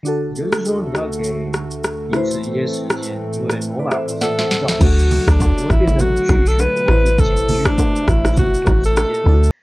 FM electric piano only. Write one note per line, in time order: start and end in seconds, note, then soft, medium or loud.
0.03 2.08 D3 medium
0.03 2.09 D4 medium
0.03 2.10 F#4 medium
0.08 2.11 A4 medium
2.11 4.46 A3 medium
2.11 4.47 E4 medium
2.11 3.60 B4 medium
2.16 3.60 C5 medium
3.79 3.91 B4 medium
3.79 3.91 D5 medium
3.92 4.20 C5 medium
3.92 4.20 E5 medium
4.21 4.38 D5 medium
4.21 4.38 F#5 medium
4.38 4.67 C5 medium
4.38 4.67 E5 medium
4.78 6.83 D3 medium
4.78 6.84 D4 medium
4.78 6.85 F#4 medium
4.83 6.86 A4 medium
6.86 9.21 A3 medium
6.86 9.22 E4 medium
6.86 9.23 B4 medium
6.91 9.24 C5 medium
9.24 9.51 D3 medium
9.24 9.51 D4 medium
9.24 9.34 E4 medium
9.29 9.51 A4 medium
9.34 9.51 F#4 medium